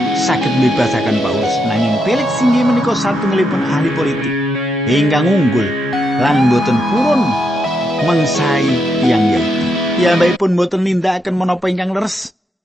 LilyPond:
<<
  \new Staff \with { instrumentName = "Lead electric guitar" } { \time 6/8 \key e \major \tempo 4. = 58 fis''8 gis''4 e''8 fis''8 e''8 | cis''4 r2 | r2 r8 fis''8 | gis''4 gis''4 e''8 dis''8 |
cis''8 e''8 fis''8 e''4 dis''8 | }
  \new Staff \with { instrumentName = "Overdriven electric guitar" } { \clef bass \time 6/8 \key e \major <cis e gis cis'>8 <cis e gis cis'>8 <cis e gis cis'>8 <cis e gis cis'>8 <cis e gis cis'>8 <cis e gis cis'>8 | <cis e gis cis'>8 <cis e gis cis'>8 <cis e gis cis'>8 <cis e gis cis'>8 <cis e gis cis'>8 <cis e gis cis'>8 | cis8 cis'8 gis8 cis'8 gis8 cis8 | <e gis b e'>8 <e gis b e'>8 <e gis b e'>8 <e gis b e'>8 <e gis b e'>8 <e gis b e'>8 |
<e gis b e'>8 <e gis b e'>8 <e gis b e'>8 <e gis b e'>8 <e gis b e'>8 <e gis b e'>8 | }
>>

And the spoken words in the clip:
saged mbebasaken Paulus nanging Felix inggih menika satunggalipun ahli politik ingkang unggul lan mboten purun mengsai tiang Yahudi. Piyambakipun mboten nindakaken menapa ingkang leres